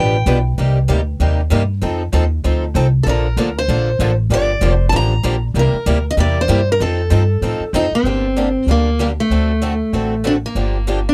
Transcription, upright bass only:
Already playing: A1
0.26 B1
0.58 C2
0.89 D2
1.20 D#2
1.51 G2
1.82 F2
2.13 D#2
2.44 D2
2.75 C2
3.06 A#1
3.37 D2
3.68 A#1
3.99 A1
4.30 G1
4.61 F1
4.93 A1
5.24 A#1
5.54 C2
5.73 muted upright bass stroke
5.86 D2
6.17 E2
6.49 G2
6.80 F2
7.11 G2
7.42 A2
7.60 muted upright bass stroke
7.73 F2
7.91 muted upright bass stroke
8.04 G1
8.66 D2
9.30 D2
9.93 A1
10.55 G1

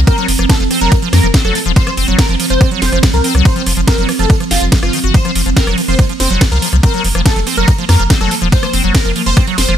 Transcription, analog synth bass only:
0.28 F1
0.39 F1
0.60 F1
0.81 F1
1.13 F2
1.23 F1
1.45 F1
1.66 D#1
1.97 F1
2.08 F1
2.29 F1
2.50 F1
2.82 F1
2.92 F1
3.14 C2
3.35 C2
3.66 F1
3.77 F1
3.98 F1
4.19 F1
4.51 F1
4.61 F1
4.83 F#1
5.04 F#1
5.35 F1
5.46 F1
5.67 F1
5.88 F1
6.20 F1
6.30 F1
6.52 C2
6.73 C2
7.04 F1
7.15 F1
7.36 F1
7.57 F1
7.89 F2
8.00 F1
8.21 F1
8.42 D#1
8.73 F1
8.84 F1
9.05 F1
9.26 F1
9.58 F1
9.69 F1

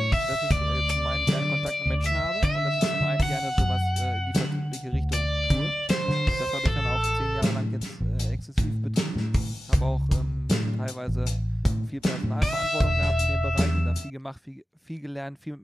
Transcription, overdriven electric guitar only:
Already playing: C#5
0.13 E5
0.52 D5
0.91 D5
2.06 E5
2.45 E5
3.23 F#5
5.14 D5
5.90 C5
6.28 C5
6.67 A4
12.43 E5

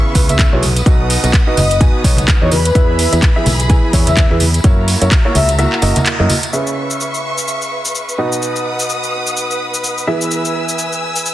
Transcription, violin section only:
Already playing: E4 B4 C#6
0.63 B4 F#5 D#6
2.52 E4 G#4 B5
4.64 F#4 A#5
6.53 B4 E5 C#6
8.18 F#5 D#6
10.07 G#5 E6

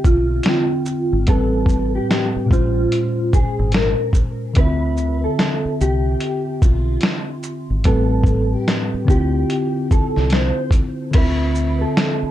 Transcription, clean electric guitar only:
0.06 F4
1.29 A4
1.95 G4
2.52 F4
3.34 G#4
3.75 A#4
4.58 B4
5.24 A4
5.81 G4
6.63 F4
7.86 A4
8.53 G4
9.10 G4
9.92 A4
10.33 C5
11.15 B4
11.81 A4

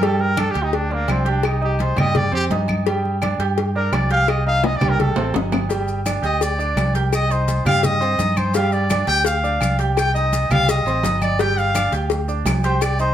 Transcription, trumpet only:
0.03 A4
0.21 A#4
0.39 A4
0.51 G4
0.63 D#4
0.75 D4
0.93 A#3
1.11 C4
1.29 D4
1.46 D#4
1.64 G4
1.82 C5
1.99 D#5
2.17 D5
2.35 G4
3.76 A#4
3.94 D5
4.12 F5
4.29 D#5
4.47 F5
4.65 D#5
4.77 D5
4.89 A#4
5.00 A4
6.25 D#5
6.42 D5
6.96 A#4
7.13 D#5
7.31 C5
7.66 F5
7.84 D#5
8.37 C5
8.55 F5
8.72 D5
9.08 G5
9.26 F5
9.79 D5
9.97 G5
10.14 D#5
10.51 F5
10.70 D#5
11.23 D5
11.40 G5
11.58 F5
12.65 C5
12.82 D5
13.00 C5

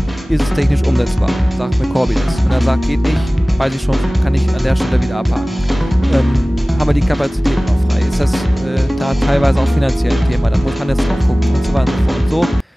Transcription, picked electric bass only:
0.51 F#3
0.95 F#3
1.06 F#3
1.17 F#3
1.28 F#3
1.84 C#4
1.94 F#3
2.28 E3
2.38 F#3
2.50 C#4
2.60 A#3
3.16 E3
3.48 F#3
4.04 F#3
4.48 F#3
4.59 F#3
4.70 F#3
4.81 F#3
5.36 C#4
5.47 F#3
5.81 E3
5.91 F#3
6.03 C#4
6.13 A#3
6.69 E3
7.01 F#3
7.57 F#3
8.01 F#3
8.12 F#3
8.23 F#3
8.34 F#3
8.90 C#4
9.00 F#3
9.34 E3
9.44 F#3
9.56 C#4
9.66 A#3
10.22 E3
10.54 F#3
11.10 F#3
11.54 F#3
11.64 F#3
11.76 F#3
11.87 F#3
12.43 C#4
12.53 F#3

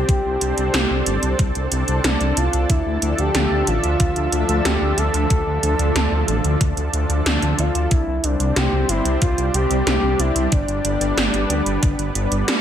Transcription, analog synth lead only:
0.09 G4
2.05 D4
2.37 F4
2.70 E4
3.19 G4
3.68 F4
4.65 G4
4.98 A4
5.31 A4
7.27 D4
7.59 F4
7.92 E4
8.24 D4
8.56 G4
8.89 E4
9.21 F4
9.54 G4
9.87 G4
10.19 E4
10.52 D4

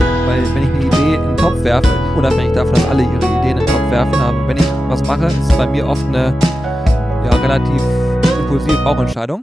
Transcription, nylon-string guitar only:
0.01 B4
0.93 D#5
1.38 C#5
1.84 B4
2.31 A4
2.77 G#4
3.22 F#4
3.60 A4
3.68 G#4
4.13 C#5
7.32 B4
8.23 C#5
8.69 D#5

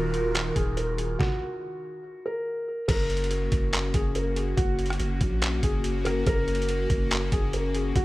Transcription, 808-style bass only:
Already playing: D#1
0.56 D#1
2.89 F#1
3.52 F#1
3.94 F#1
4.58 F#1
5.00 F#1
5.21 A#1
5.63 F#1
6.27 F#1
6.90 F#1
7.32 F#1
7.96 F#1

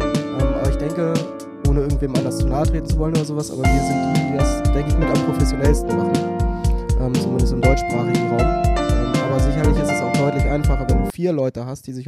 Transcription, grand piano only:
Already playing: A2 E3 A3 C#4 A4
0.01 D4 D5
0.39 C#4 C#5
2.14 A2 E3 C#4
3.64 F2 C3 A3 F4 F5
4.39 D4 D5
5.01 C4 C5
5.64 A#3 A#4
5.89 G2 F3 A#3 A#4
7.14 G2 F3 A#3
7.63 F4 F5
7.89 D3 F3 A3
8.39 F4 E5
8.76 D4 D5
9.14 C4 C5
9.64 G2 F3 A#3 A#4
9.76 D4 D5
9.89 F4 F5
10.89 G2 F3 A#3

